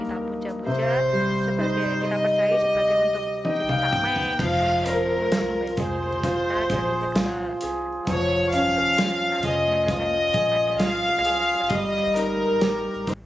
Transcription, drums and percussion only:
3.45 high tom
3.69 mid tom
3.93 mid tom
4.16 floor tom
4.39 kick, crash
4.86 closed hi-hat
5.32 snare, closed hi-hat
5.77 kick, closed hi-hat
6.23 kick, closed hi-hat
6.70 kick, closed hi-hat
7.15 snare, closed hi-hat
7.61 closed hi-hat
8.07 kick, closed hi-hat
8.52 closed hi-hat
8.98 snare, closed hi-hat
9.43 kick, closed hi-hat
9.88 kick, closed hi-hat
10.34 kick, closed hi-hat
10.80 snare, closed hi-hat
11.25 closed hi-hat
11.70 kick, closed hi-hat
12.16 closed hi-hat
12.61 snare, closed hi-hat
13.07 kick, closed hi-hat

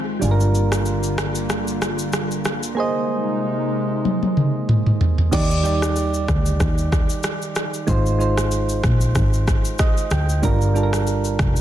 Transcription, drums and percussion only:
0.22 shaker
0.40 shaker
0.55 shaker
0.72 cross-stick, shaker
0.86 shaker
1.03 shaker
1.18 cross-stick, shaker
1.35 shaker
1.50 cross-stick, shaker
1.68 shaker
1.82 cross-stick, shaker
1.99 shaker
2.13 cross-stick, shaker
2.31 shaker
2.45 cross-stick, shaker
2.63 shaker
4.05 high tom
4.23 high tom
4.37 mid tom
4.69 mid tom
4.86 mid tom
5.01 floor tom
5.18 floor tom
5.33 kick, crash, shaker
5.51 shaker
5.65 shaker
5.82 cross-stick, shaker
5.96 shaker
6.14 shaker
6.28 kick, cross-stick, shaker
6.46 shaker
6.60 kick, cross-stick, shaker
6.78 shaker
6.92 kick, cross-stick, shaker
7.10 shaker
7.23 cross-stick, shaker
7.42 shaker
7.56 cross-stick, shaker
7.74 shaker
7.88 kick, shaker
8.06 shaker
8.21 shaker
8.38 cross-stick, shaker
8.51 shaker
8.69 shaker
8.84 kick, cross-stick, shaker
9.01 shaker
9.15 kick, cross-stick, shaker
9.33 shaker
9.48 kick, cross-stick, shaker
9.65 shaker
9.79 kick, cross-stick, shaker
9.97 shaker
10.11 cross-stick, shaker
10.29 shaker
10.43 kick, shaker
10.61 shaker
10.76 shaker
10.93 cross-stick, shaker
11.07 shaker
11.25 shaker
11.39 kick, cross-stick, shaker
11.56 shaker

